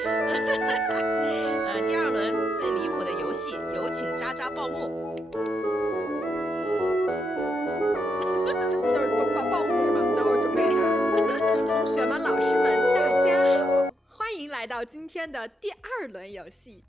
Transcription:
<<
  \new Staff \with { instrumentName = "Flute" } { \time 6/8 \key a \major \tempo 4. = 69 r8 a''8 a''8 r8 fis''8 fis''8 | r8 a''8 a''8 r8 a''8 a''8 | r8 a''8 a''8 r8 gis''8 gis''8 | a'8 gis'8 fis'16 d'16 e'8. gis'16 fis'8 |
e'8 d'8 e'16 gis'16 fis'4. | eis''16 d''16 eis''16 d''16 eis''16 d''16 eis''16 d''16 eis''16 d''16 eis''16 d''16 | e''16 cis''16 e''16 cis''16 e''16 cis''16 e''16 cis''16 e''16 cis''16 e''16 cis''16 | \key fis \minor fis''4. fis''4. | }
  \new Staff \with { instrumentName = "Oboe" } { \time 6/8 \key a \major a''4. fis''4. | e''4. d''4. | e''2~ e''16 r8. | cis''4. e''4. |
fis''4. d''8 d''8 fis''8 | e''4. d''4. | cis''4. cis''8 d''8 e''8 | \key fis \minor fis''2~ fis''8 r8 | }
  \new Staff \with { instrumentName = "French horn" } { \time 6/8 \key a \major r8 cis'8 cis'8 r8 d'8 d'8 | r8 cis'8 cis'8 r8 d'8 d'8 | r8 e'8 e'8 r8 e'8 e'8 | a'8 gis'8 fis'16 d'16 e'8. gis'16 fis'8 |
e'8 d'8 e'16 gis'16 fis'4. | b'8 a'8 gis'8 eis'8. a'16 gis'16 e'16 | fis'8 e'8 gis'8 a'4 r8 | \key fis \minor a'4 b'16 d''16 cis''8. d''16 cis''8 | }
  \new Staff \with { instrumentName = "Clarinet" } { \time 6/8 \key a \major e''16 d''16 b'16 cis''16 fis''8 e''8. d''16 cis''8 | a'4 gis'8 fis'16 e'16 fis'16 gis'16 a'8 | b'2~ b'8 r8 | a'8 gis'8 fis'16 d'16 e'8. gis'16 fis'8 |
e'8 d'8 e'16 gis'16 fis'4. | b16 d'16 b16 d'16 b16 d'16 b16 d'16 b16 d'16 b16 d'16 | e'16 cis'16 e'16 cis'16 e'16 cis'16 e'16 cis'16 e'16 cis'16 e'16 cis'16 | \key fis \minor cis'4. cis'4. | }
  \new Staff \with { instrumentName = "Bassoon" } { \clef bass \time 6/8 \key a \major a,4. a,4. | a,4. fis,4. | e,4. e,4. | a,8 gis,8 fis,16 d,16 e,8. gis,16 fis,8 |
e,8 d,8 e,16 gis,16 fis,4. | gis,4. gis,4. | a,4. a,4. | \key fis \minor fis,2. | }
>>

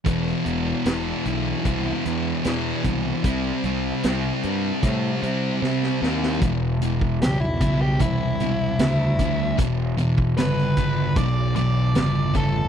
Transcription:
<<
  \new Staff \with { instrumentName = "Lead electric guitar" } { \time 4/4 \key e \minor \tempo 4 = 76 r1 | r1 | r4 g'16 e'8 g'16 e'2 | r4 b'4 d''8 d''4 a'8 | }
  \new Staff \with { instrumentName = "Distorted electric guitar" } { \clef bass \time 4/4 \key e \minor <e, b, e>8 <e, b, e>8 <e, b, e>8 <e, b, e>8 <e, b, e>8 <e, b, e>8 <e, b, e>8 <e, b, e>8 | <c g c'>8 <c g c'>8 <c g c'>8 <c g c'>8 <c g c'>8 <c g c'>8 <c g c'>8 <c g c'>8 | <e, b,>8 <e, b,>8 <e, cis>8 <e, cis>8 <e, b,>8 <e, b,>8 <e, cis>8 <e, cis>8 | <e, b,>8 <e, b,>8 <e, cis>8 <e, cis>8 <e, b,>8 <e, b,>8 <e, cis>8 <e, cis>8 | }
  \new Staff \with { instrumentName = "Picked electric bass" } { \clef bass \time 4/4 \key e \minor e,,8 e,,8 e,,8 b,,8 c,8 e,8 e,8 c,8 | c,8 c,8 c,8 g,8 a,8 c8 c8 dis,8 | e,,4 b,,8 b,,8 c,8 c,8 d,8 d,8 | e,,8 e,,8 g,,8 g,,8 b,,8 b,,8 g,,8 g,,8 | }
  \new DrumStaff \with { instrumentName = "Drums" } \drummode { \time 4/4 <hh bd>16 sn16 hh8 <hh sn>8 hh8 <hh bd>8 hh8 <hh sn>8 <hh bd>8 | <hh bd>8 hh8 <hh sn>8 hh8 <hh bd>8 hh8 sn16 sn16 sn16 sn16 | <hh bd>8 hh16 bd16 <hh sn>8 <hh bd>8 <hh bd>8 hh8 <hh sn>8 <hh bd>8 | <hh bd>8 hh16 bd16 <hh sn>16 sn16 <hh bd>8 <hh bd>8 hh8 <hh sn>8 <hh bd>8 | }
>>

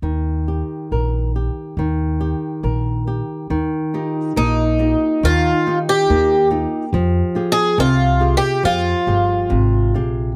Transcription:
<<
  \new Staff \with { instrumentName = "Nylon-string guitar" } { \time 2/4 \key ees \major \tempo 4 = 70 ees8 g'8 bes'8 g'8 | ees8 g'8 bes'8 g'8 | ees8 <ees' f' g'>8 bes8 <ees' f' g'>8 | ees8 <ees' f' g'>8 bes8 <ees' f' g'>8 |
f8 <f' g' aes'>8 c8 <f' g' aes'>8 | f8 <f' g' aes'>8 c8 <f' g' aes'>8 | }
  \new Staff \with { instrumentName = "Twelve-string acoustic guitar" } { \time 2/4 \key ees \major r2 | r2 | r4 ees'4 | f'8. g'8. r8 |
\tuplet 3/2 { r4 aes'8 f'4 g'8 } | f'4. r8 | }
  \new Staff \with { instrumentName = "Upright bass" } { \clef bass \time 2/4 \key ees \major ees,4 bes,,4 | ees,4 bes,,4 | ees,8 r8 bes,,4 | ees,8 r8 ees,4 |
f,8 r8 c,4 | f,8 g,,8 aes,,8 bes,,8 | }
>>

